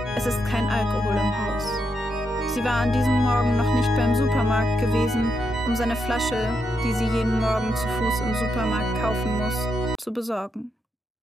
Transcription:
<<
  \new Staff \with { instrumentName = "Pipe organ" } { \time 4/4 \key gis \minor \tempo 4 = 96 gis''16 dis''16 gis'16 b''16 gis''16 dis''16 gis'16 b''16 ais''16 dis''16 ais'16 cis'''16 ais''16 dis''16 ais'16 cis'''16 | gis''16 dis''16 gis'16 b''16 gis''16 dis''16 gis'16 b''16 gis''16 dis''16 gis'16 b''16 gis''16 dis''16 gis'16 b''16 | fis''16 dis''16 fis'16 b''16 fis''16 dis''16 fis'16 b''16 fis''16 e''16 fis'16 cis'''16 fis''16 e''16 fis'16 cis'''16 | fis''16 dis''16 fis'16 b''16 fis''16 dis''16 fis'16 b''16 fis''16 dis''16 fis'16 b''16 fis''16 dis''16 fis'16 b''16 | }
  \new Staff \with { instrumentName = "Pipe organ" } { \clef bass \time 4/4 \key gis \minor << { gis,4~ \tuplet 3/2 { gis,4 dis'8 } g,4~ \tuplet 3/2 { g,4 dis'8 } | gis,4~ \tuplet 3/2 { gis,4 dis'8 } dis8 r8 \tuplet 3/2 { r4 dis'8 } | b,4~ \tuplet 3/2 { b,4 dis'8 } ais,2 | b,4~ \tuplet 3/2 { b,4 dis'8 } fis8 r8 \tuplet 3/2 { r4 dis'8 } | } \\ { gis,,2 g,,2 | gis,,1 | b,,2 ais,,2 | b,,1 | } >> }
>>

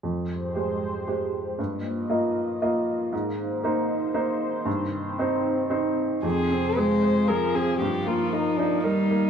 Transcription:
<<
  \new Staff \with { instrumentName = "Violin" } { \time 3/4 \key f \dorian \tempo 4 = 116 r2. | r2. | r2. | r2. |
aes'4 c''4 bes'8 aes'8 | g'8 f'8 ees'8 d'8 ees'4 | }
  \new Staff \with { instrumentName = "Analog synth pad" } { \time 3/4 \key f \dorian << { <g' c''>2. | <f' ees''>2. | <ees' c''>2.~ | <ees' c''>2. |
<f' aes'>2. | <ees' bes'>2. | } \\ { aes2. | bes2.~ | bes2. | c'2. |
c'2. | bes2. | } >> }
  \new Staff \with { instrumentName = "Upright piano" } { \time 3/4 \key f \dorian f,4 <aes g' c''>4 <aes g' c''>4 | g,4 <bes f' ees''>4 <bes f' ees''>4 | aes,4 <bes ees' c''>4 <bes ees' c''>4 | g,4 <c' ees' c''>4 <c' ees' c''>4 |
f,8 c'8 aes'8 c''8 aes'8 c'8 | g,8 bes8 bes'8 ees'8 bes'8 bes8 | }
  \new Staff \with { instrumentName = "Cello" } { \clef bass \time 3/4 \key f \dorian r2. | r2. | r2. | r2. |
c'4 aes4 f4 | f2 g4 | }
>>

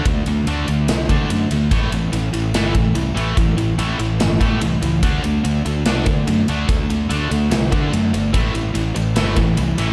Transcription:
<<
  \new Staff \with { instrumentName = "Distorted electric guitar" } { \clef bass \time 4/4 \key a \dorian \tempo 4 = 145 <d a>8 <d a>8 <d a d'>8 <d a>8 <d a>8 <d a d'>8 <d a>8 <d a>8 | <a, e a>8 <a, e>8 <a, e>8 <a, e>8 <a, e a>8 <a, e>8 <a, e>8 <a, e a>8 | <a, e>8 <a, e>8 <a, e a>8 <a, e>8 <a, e>8 <a, e a>8 <a, e>8 <a, e>8 | <d a d'>8 <d a>8 <d a>8 <d a>8 <d a d'>8 <d a>8 <d a>8 <d a d'>8 |
<d a>8 <d a>8 <d a d'>8 <d a>8 <d a>8 <d a d'>8 <d a>8 <d a>8 | <a, e a>8 <a, e>8 <a, e>8 <a, e>8 <a, e a>8 <a, e>8 <a, e>8 <a, e a>8 | }
  \new Staff \with { instrumentName = "Fingered electric bass" } { \clef bass \time 4/4 \key a \dorian d,8 d,8 d,8 d,8 c,8 d8 fis,8 d,8 | a,,8 a,,8 a,,8 a,,8 g,,8 a,8 c,8 a,,8 | a,,8 a,,8 a,,8 a,,8 g,,8 a,8 c,8 cis,8 | d,8 d,8 d,8 d,8 c,8 d8 fis,8 d,8 |
d,8 d,8 d,8 d,8 c,8 d8 fis,8 g,,8 | a,,8 a,,8 a,,8 a,,8 g,,8 a,8 c,8 a,,8 | }
  \new DrumStaff \with { instrumentName = "Drums" } \drummode { \time 4/4 <bd cymr>8 cymr8 cymr8 cymr8 <cymr sn>8 <bd cymr>8 cymr8 cymr8 | <bd cymr>8 cymr8 cymr8 cymr8 <cymr sn>8 <bd cymr>8 cymr8 cymr8 | <bd cymr>8 cymr8 cymr8 cymr8 <cymr sn>8 <bd cymr>8 cymr8 cymr8 | <bd cymr>8 cymr8 cymr8 cymr8 <cymr sn>8 <bd cymr>8 cymr8 cymr8 |
<bd cymr>8 cymr8 cymr8 cymr8 <cymr sn>8 <bd cymr>8 cymr8 cymr8 | <bd cymr>8 cymr8 cymr8 cymr8 <cymr sn>8 <bd cymr>8 cymr8 <cymr sn>8 | }
>>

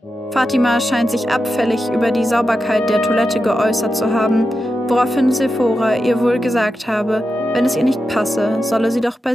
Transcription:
<<
  \new Staff \with { instrumentName = "French horn" } { \time 4/4 \key gis \minor \tempo 4 = 53 cis''4 b'4 dis''4 g'4 | fis'4. e'8 dis''4 des''4 | }
  \new Staff \with { instrumentName = "French horn" } { \time 4/4 \key gis \minor gis4 b4 ais2 | b8 cis'8 b8. r16 bes8 des'8 dis'8 des'8 | }
  \new Staff \with { instrumentName = "French horn" } { \time 4/4 \key gis \minor gis2 ais4 dis'8 cis'8 | b8 ais8 gis8 fis8 g2 | }
  \new Staff \with { instrumentName = "French horn" } { \clef bass \time 4/4 \key gis \minor gis,2 g,2 | gis,4 b,8. r16 bes,2 | }
>>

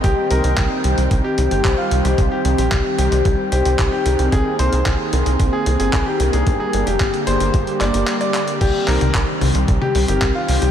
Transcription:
<<
  \new Staff \with { instrumentName = "Grand piano" } { \time 4/4 \key c \minor \tempo 4 = 112 g'8 bes'8 r4 r16 g'8 g'8 f'8 g'16~ | g'16 g'8 g'8 r16 g'8. r16 g'8 r16 g'8 r16 | aes'8 c''8 r4 r16 aes'8 aes'8 g'8 aes'16~ | aes'16 aes'8 g'8 r16 c''8. r16 d''8 r16 d''8 r16 |
g'8 bes'8 r4 r16 g'8 g'8 f'8 g'16 | }
  \new Staff \with { instrumentName = "Analog polysynth" } { \time 4/4 \key c \minor r8 <c' ees' g' c''>16 r8. <c' ees' g' c''>16 r8. <c' ees' g' c''>4 <c' ees' g' c''>8~ | <c' ees' g' c''>8 <c' ees' g' c''>16 r8. <c' ees' g' c''>16 r8. <c' ees' g' c''>4 <c' ees' aes' bes'>8~ | <c' ees' aes' bes'>8 <c' ees' aes' bes'>16 r8. <c' ees' aes' bes'>16 r8. <c' ees' aes' bes'>4 <bes d' g' bes'>8~ | <bes d' g' bes'>8 <bes d' g' bes'>16 r8. <bes d' g' bes'>16 r8. <bes d' g' bes'>16 <bes d' g' bes'>16 r8 <bes d' g' bes'>16 r16 |
r8 <c' ees' g' c''>16 r8. <c' ees' g' c''>16 r8. <c' ees' g' c''>16 <c' ees' g' bes'>16 r8 <c' ees' g' c''>16 r16 | }
  \new Staff \with { instrumentName = "Analog synth pad" } { \time 4/4 \key c \minor << { <g c' g''>1~ | <g c' g''>1 | <bes c' aes'>1 | <g g'>1 |
<g c' g'>1 | } \\ { ees1~ | ees1~ | ees1 | d1 |
ees1 | } >> }
  \new Staff \with { instrumentName = "Analog synth bass" } { \clef bass \time 4/4 \key c \minor c,16 r16 c,16 c,16 c,16 r16 c,16 c,16 c,16 r16 c,16 g,,16 c,16 r16 c,16 c,16 | c,16 r16 c,16 bes,,16 c,16 r16 c,16 c,16 c,16 r16 c,16 c,16 c,16 r16 c,16 c,16 | c,16 r16 c,16 c,16 c,16 r16 c,16 c,16 c,16 r16 c,16 g,,16 c,16 r16 c,16 c,16 | g,,16 r16 g,,16 f,,16 g,,16 r16 g,,16 g,,16 g,,16 r16 g,,16 g,,16 r4 |
c,16 r16 c,16 c,16 c,16 r16 c,16 c,16 c,16 r16 c,16 g,,16 c,16 r16 c,16 c,16 | }
  \new DrumStaff \with { instrumentName = "Drums" } \drummode { \time 4/4 <hh bd>8 hh16 hh16 <hc hh bd>8 hh16 hh16 <hh bd>8 hh16 hh16 <hc hh bd>8 hh16 hh16 | <hh bd>8 hh16 hh16 <hc hh bd>8 hh16 hh16 <hh bd>8 hh16 hh16 <hc hh bd>8 hh16 hh16 | <hh bd>8 hh16 hh16 <hc hh bd>8 hh16 hh16 <hh bd>8 hh16 hh16 <hc hh bd>8 hh16 hh16 | <hh bd>8 hh16 hh16 <hc hh bd>16 hh16 hh16 hh16 <hh bd>16 hh16 <hc hh>16 hh16 <hc hh>16 hh16 <hc hh>16 hh16 |
<cymc hh bd>8 <hc hho>16 <hh tommh>16 <hc hh bd>8 <hho tommh>16 hh16 <hh bd>16 tommh16 hho16 hh16 <hc hh bd>8 hho16 hh16 | }
>>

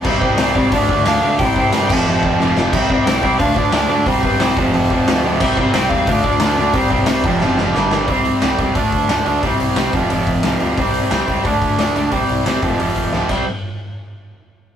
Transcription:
<<
  \new Staff \with { instrumentName = "Overdriven electric guitar" } { \time 4/4 \key f \lydian \tempo 4 = 179 c''4. d''4. f''4 | g''4 r8 a''2 r8 | e''4 g''4 f''8 d''4 d''8 | c''8 b'8 c''8 c''2 r8 |
e''4 g''8 f''4 d''4.~ | d''2. r4 | r1 | r1 |
r1 | r1 | r1 | }
  \new Staff \with { instrumentName = "Overdriven electric guitar" } { \clef bass \time 4/4 \key f \lydian <c g c'>8 <c g c'>8 <c g c'>8 <c g c'>8 <d a d'>8 <d a d'>8 <d a d'>8 <d a d'>8 | <c g c'>8 <c g c'>8 <c g c'>8 <f, c f>8 <f, c f>8 <f, c f>8 <f, c f>8 <f, c f>8 | <c g c'>8 <c g c'>8 <c g c'>8 <c g c'>8 <d a d'>8 <d a d'>8 <d a d'>8 <d a d'>8 | <c g c'>8 <c g c'>8 <c g c'>8 <f, c f>8 <f, c f>8 <f, c f>8 <f, c f>8 <f, c f>8 |
<c g c'>8 <c g c'>8 <c g c'>8 <c g c'>8 <d a d'>8 <d a d'>8 <d a d'>8 <d a d'>8 | <c g c'>8 <c g c'>8 <c g c'>8 <f, c f>8 <f, c f>8 <f, c f>8 <g, d g>8 <g, d g>8 | <c g c'>4 <c g c'>8 <c g c'>8 <d a d'>4 <d a d'>8 <d a d'>8 | <c g c'>4 <c g c'>8 <f, c f>8 <f, c f>4 <f, c f>8 <f, c f>8 |
<c g c'>4 <c g c'>8 <c g c'>8 <d a d'>4 <d a d'>8 <d a d'>8 | <c g c'>4 <c g c'>8 <f, c f>8 <f, c f>4 <f, c f>8 <c g c'>8 | r1 | }
  \new Staff \with { instrumentName = "Overdriven electric guitar" } { \clef bass \time 4/4 \key f \lydian <c g c'>8 <c g c'>8 <c g c'>8 <c g c'>8 <d a d'>8 <d a d'>8 <d a d'>8 <d a d'>8 | <c g c'>8 <c g c'>8 <c g c'>8 <f, c f>8 <f, c f>8 <f, c f>8 <f, c f>8 <f, c f>8 | <c g c'>8 <c g c'>8 <c g c'>8 <c g c'>8 <d a d'>8 <d a d'>8 <d a d'>8 <d a d'>8 | <c g c'>8 <c g c'>8 <c g c'>8 <f, c f>8 <f, c f>8 <f, c f>8 <f, c f>8 <f, c f>8 |
<c g c'>8 <c g c'>8 <c g c'>8 <c g c'>8 <d a d'>8 <d a d'>8 <d a d'>8 <d a d'>8 | <c g c'>8 <c g c'>8 <c g c'>8 <f, c f>8 <f, c f>8 <f, c f>8 <g, d g>8 <g, d g>8 | <c g c'>4 <c g c'>8 <c g c'>8 <d a d'>4 <d a d'>8 <d a d'>8 | <c g c'>4 <c g c'>8 <f, c f>8 <f, c f>4 <f, c f>8 <f, c f>8 |
<c g c'>4 <c g c'>8 <c g c'>8 <d a d'>4 <d a d'>8 <d a d'>8 | <c g c'>4 <c g c'>8 <f, c f>8 <f, c f>4 <f, c f>8 <c g c'>8 | r1 | }
  \new Staff \with { instrumentName = "Picked electric bass" } { \clef bass \time 4/4 \key f \lydian c,8 c,8 c,8 c,8 d,8 d,8 d,8 d,8 | c,4 g,8 f,,8 f,,4 f,,4 | c,8 c,8 c,8 c,8 d,8 d,8 d,8 d,8 | c,4 c,8 f,,8 f,,4 d,4 |
c,8 c,8 c,8 e,8 d,8 d,8 d,8 d,8 | c,4 c,8 f,,8 fis,,4 g,,4 | c,4 c,8 des,8 d,4 d,8 d,8 | c,8 c,8 c,8 f,,8 f,,8 f,,8 c,8 d,8 |
c,4 c,8 des,8 d,4 d,8 d,8 | c,8 c,8 c,8 f,,8 f,,8 f,,8 c,8 c,8 | r1 | }
  \new DrumStaff \with { instrumentName = "Drums" } \drummode { \time 4/4 <cymc bd>8 bd8 <hho sn>8 bd8 <hho bd>8 bd8 <hho sn>4 | <hho bd>8 bd8 <hho sn>8 <cymc bd>8 r8 bd8 sn8 sn8 | <cymc bd>8 bd8 <hho sn>8 bd8 <hho bd>8 bd8 <hho sn>4 | <hho bd>8 bd8 <hho sn>8 bd8 hho8 bd8 <hho sn>4 |
<cymc bd>8 bd8 <hho sn>8 bd8 <hho bd>8 bd8 <hho sn>4 | <hho bd>8 bd8 <hho sn>8 bd8 sn8 sn8 sn8 sn8 | <hho bd>8 hho8 <hho sn>8 <hho bd>8 <hho bd>8 <hho bd>8 <hho sn>8 hho8 | <hho bd>8 hho8 <hho sn>8 <hho bd>8 hho8 <hho bd>8 <hho sn>8 hho8 |
<hho bd>8 hho8 <hho sn>8 <hho bd>8 <hho bd>8 <hho bd>8 <hho sn>8 hho8 | <hho bd>8 hho8 <hho sn>8 <hho bd>8 hho8 <hho bd>8 sn8 <cymc bd>8 | r4 r4 r4 r4 | }
>>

